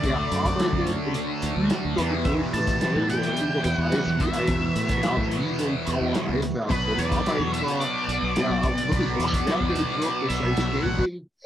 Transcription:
Already playing: F#3 A3 D4 F#4 A4 D5
0.03 D2 D3 A3 D4, kick, closed hi-hat
0.32 F#2, closed hi-hat
0.45 kick, closed hi-hat
0.59 snare, closed hi-hat
0.73 F#2, kick
0.86 closed hi-hat
1.14 closed hi-hat
1.42 D2, closed hi-hat
1.57 D2
1.70 snare, closed hi-hat
1.85 D2
1.97 E2 B2 E3 G3 B3 E4 G4 B4, closed hi-hat
2.25 E5, kick, closed hi-hat
2.53 A2 A5, closed hi-hat
2.67 kick, closed hi-hat
2.81 snare, closed hi-hat
2.96 A2
3.09 G5, closed hi-hat
3.23 snare, closed hi-hat
3.37 closed hi-hat
3.64 E2 G5, closed hi-hat
3.76 E2 F#5
3.92 snare, closed hi-hat
4.07 E2
4.19 E2 B2 E3 F#4 E5, kick, closed hi-hat
4.33 closed hi-hat
4.47 E2, kick, closed hi-hat
4.76 A2, closed hi-hat
4.89 kick, closed hi-hat
5.03 snare, closed hi-hat
5.17 A2, kick
5.31 closed hi-hat
5.59 closed hi-hat
5.87 E2, closed hi-hat
6.01 E2
6.14 snare, closed hi-hat
6.29 C#2
6.42 closed hi-hat
6.68 B1 B2 F#3 B3 D4 F#4 B4, kick, closed hi-hat
6.98 E2 D5, closed hi-hat
7.12 kick, closed hi-hat
7.26 snare, closed hi-hat
7.39 E2 C#5
7.53 E5, closed hi-hat
7.68 closed hi-hat
7.80 D5, closed hi-hat
8.08 B1, closed hi-hat
8.22 B1
8.36 snare, closed hi-hat
8.50 B1
8.63 kick, closed hi-hat
8.78 closed hi-hat
8.91 B1 B2 F#3 B3, kick, closed hi-hat
9.19 E2, closed hi-hat
9.33 kick, closed hi-hat
9.47 snare, closed hi-hat
9.61 E2, kick
9.75 closed hi-hat
9.90 snare
10.02 closed hi-hat
10.29 B1 E5, closed hi-hat
10.44 B1
10.57 B1, snare, closed hi-hat
10.83 A1 F#5, kick
10.99 kick

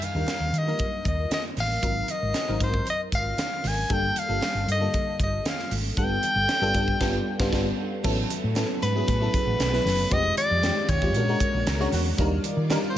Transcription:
Already playing: G3 D4 D#4 F4 A#4
0.02 F5, closed hi-hat, muted conga
0.15 D#2 G3 D4 D#4 F4 A#4
0.27 snare, closed hi-hat, high conga
0.40 D#2
0.53 D#3, closed hi-hat
0.58 D#5
0.66 F#3 A#3 D#4 F4 A#4
0.73 G3
0.79 kick, closed hi-hat, muted conga
1.05 D#2 D#5, kick, closed hi-hat
1.31 D#5, snare, closed hi-hat, high conga
1.57 A1 F5, snare, open hi-hat, high conga
1.82 G#1 F#3 C4 D#4 F4 A#4, kick, closed hi-hat, muted conga
2.08 D#5, closed hi-hat, muted conga
2.22 G#1
2.34 snare, closed hi-hat, high conga
2.48 G#1 F#3 C4 D#4 F4 A#4
2.60 G#2 F#3 C4 D#4 F4 A#4 C5, kick, closed hi-hat
2.74 kick
2.86 closed hi-hat, muted conga
2.90 D#5
3.12 G#1 F5, kick, closed hi-hat
3.38 snare, closed hi-hat, high conga
3.64 G#1 G#5, snare, open hi-hat, high conga
3.89 G1 G3 A#3 D4 F4 A4 G5, kick, closed hi-hat, muted conga
4.16 F5, closed hi-hat, muted conga
4.28 G1 G3 A#3 D4 F4 A4
4.41 snare, closed hi-hat, high conga
4.55 G1
4.68 G2 D#5, closed hi-hat
4.80 D3 G3 A#3 F4 A4
4.94 kick, closed hi-hat, muted conga
5.20 G1 D#5, kick, closed hi-hat, muted conga
5.45 F5, snare, closed hi-hat, high conga
5.59 snare
5.71 G#1, open hi-hat, high conga
5.97 G1 G3 A3 D4 F4 A4 G5, kick, closed hi-hat, muted conga
6.03 B3
6.23 closed hi-hat, muted conga
6.35 G1
6.48 snare, closed hi-hat, high conga
6.61 G1 G3 B3 D4 F4 A4
6.74 G2 G3 B3 D4 F4 A4, kick, closed hi-hat
6.88 kick
7.00 G1 G3 B3 D4 F4, kick, snare, crash
7.39 G1 G3 B3 D4 F4, kick, snare
7.52 G1 G3 B3 D4 F4, kick, snare, crash
8.03 A1 C#3 F#3 A3 B3 C#4 E4 F#4 A4, kick, crash, muted conga
8.30 closed hi-hat, muted conga
8.44 A2
8.55 F#3 B3 C#4 E4 A4, snare, closed hi-hat, high conga
8.82 G#2 B4, closed hi-hat
8.95 F#3 B3 C#4 E4 G#4
9.08 A2, kick, closed hi-hat, muted conga
9.21 F#3 B3 C#4 E4 A4
9.34 kick, closed hi-hat
9.47 A1
9.59 B1, snare, closed hi-hat, high conga
9.73 F#3 B3 C#4 E4 B4, snare
9.85 F#1, snare, open hi-hat, high conga
10.10 F1 D#3 G#3 C4 D#4 F4 G4 D#5, kick, closed hi-hat, muted conga
10.37 D5, closed hi-hat, muted conga
10.51 F2
10.62 G#3 C4 D#4 F4 G4, snare, closed hi-hat, high conga
10.89 D#2 C#5, kick, closed hi-hat, low conga
11.02 G#3 C4 D#4 F4 G4, kick
11.13 A#2 D3 G#3 A#3 C#4 D4 F#4, closed hi-hat, muted conga
11.17 A#4
11.28 G#3 C#4 D4 F#4 A#4
11.40 kick, closed hi-hat, muted conga
11.54 A#1
11.67 C#2 A#5, snare, closed hi-hat, high conga
11.80 G#3 C#4 D4 F#4 C#5, snare
11.92 E2 F#5, snare, open hi-hat, high conga
12.16 D#2 D#3 G3 D4 D#4 F4 A#4 D5, kick, closed hi-hat, muted conga
12.44 closed hi-hat, muted conga
12.57 D#3
12.70 G3 D4 D#4 F4 A#4, snare, closed hi-hat, high conga
12.90 C5

